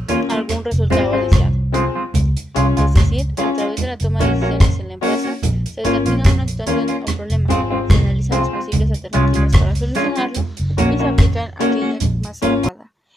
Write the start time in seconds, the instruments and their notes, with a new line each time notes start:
0.08 clean electric guitar A#3 C#4 F4, upright piano C#4 F4 A#4 C#5, closed hi-hat, high conga
0.30 clean electric guitar A#3 C#4 F4, closed hi-hat
0.49 cross-stick, closed hi-hat, low conga
0.71 fingered electric bass F1, closed hi-hat
0.90 fingered electric bass G#1, clean electric guitar G#3 C4 F4, upright piano C4 F4 G#4 C5, closed hi-hat, low conga
1.12 clean electric guitar G#3 C4 F4, upright piano C4 F4 G#4 C5
1.32 fingered electric bass C2, kick, cross-stick, closed hi-hat, high conga
1.72 clean electric guitar G#3 C4 F4, upright piano C4 F4 G#4 C5, closed hi-hat
1.95 clean electric guitar G#3 C4 F4
2.14 fingered electric bass C#2, closed hi-hat, low conga
2.37 closed hi-hat
2.54 fingered electric bass C2, clean electric guitar G#3 C#4 F4, upright piano C#4 F4 G#4 C#5, closed hi-hat
2.77 fingered electric bass C#2, clean electric guitar G#3 C#4 F4, closed hi-hat
2.95 kick, cross-stick, closed hi-hat
3.18 closed hi-hat
3.37 clean electric guitar G#3 C#4 F4, upright piano C#4 F4 G#4 C#5, closed hi-hat
3.58 clean electric guitar G#3 C#4 F4, closed hi-hat
3.77 closed hi-hat, low conga
4.00 fingered electric bass F#1, closed hi-hat
4.19 fingered electric bass A#1, clean electric guitar A#3 C#4 F#4, upright piano C#4 F#4 A#4 C#5, closed hi-hat, low conga
4.41 clean electric guitar A#3 C#4 F#4, upright piano C#4 F#4 A#4 C#5
4.60 kick, cross-stick, closed hi-hat, high conga
5.01 clean electric guitar A#3 C#4 F#4, upright piano C#4 F#4 A#4 C#5, open hi-hat
5.24 clean electric guitar A#3 C#4 F#4
5.43 fingered electric bass A#1, closed hi-hat, low conga
5.66 closed hi-hat
5.84 fingered electric bass G#1, clean electric guitar A#3 C#4 F4, upright piano C#4 F4 A#4 C#5, closed hi-hat
6.06 fingered electric bass A#1, clean electric guitar A#3 C#4 F4, closed hi-hat
6.24 kick, cross-stick, closed hi-hat
6.48 closed hi-hat
6.66 clean electric guitar A#3 C#4 F4, upright piano C#4 F4 A#4 C#5, closed hi-hat, high conga
6.88 clean electric guitar A#3 C#4 F4, closed hi-hat
7.07 cross-stick, closed hi-hat, low conga
7.30 fingered electric bass F1, closed hi-hat
7.48 fingered electric bass G#1, clean electric guitar G#3 C4 F4, upright piano C4 F4 G#4 C5, closed hi-hat, low conga
7.70 clean electric guitar G#3 C4 F4, upright piano C4 F4 G#4 C5
7.90 fingered electric bass C2, kick, cross-stick, closed hi-hat, high conga
8.31 clean electric guitar G#3 C4 F4, upright piano C4 F4 G#4 C5, closed hi-hat
8.53 clean electric guitar G#3 C4 F4
8.72 fingered electric bass C#2, closed hi-hat, low conga
8.94 closed hi-hat
9.13 fingered electric bass C2, clean electric guitar G#3 C#4 F4, upright piano C#4 F4 G#4 C#5, closed hi-hat
9.34 fingered electric bass C#2, clean electric guitar G#3 C#4 F4, closed hi-hat
9.53 kick, cross-stick, closed hi-hat
9.75 closed hi-hat
9.95 clean electric guitar G#3 C#4 F4, upright piano C#4 F4 G#4 C#5, closed hi-hat
10.16 clean electric guitar G#3 C#4 F4, closed hi-hat
10.35 closed hi-hat, low conga
10.57 fingered electric bass F#1, closed hi-hat
10.77 fingered electric bass A#1, clean electric guitar A#3 C#4 F#4, upright piano C#4 F#4 A#4 C#5, closed hi-hat, low conga
10.99 clean electric guitar A#3 C#4 F#4, upright piano C#4 F#4 A#4 C#5
11.18 kick, cross-stick, closed hi-hat, high conga
11.59 clean electric guitar A#3 C#4 F#4, upright piano C#4 F#4 A#4 C#5, closed hi-hat
11.82 clean electric guitar A#3 C#4 F#4
12.00 fingered electric bass A#1, closed hi-hat, low conga
12.23 closed hi-hat
12.42 fingered electric bass G#1, clean electric guitar A#3 C#4 F4, upright piano C#4 F4 A#4 C#5, closed hi-hat
12.63 fingered electric bass A#1, clean electric guitar A#3 C#4 F4, closed hi-hat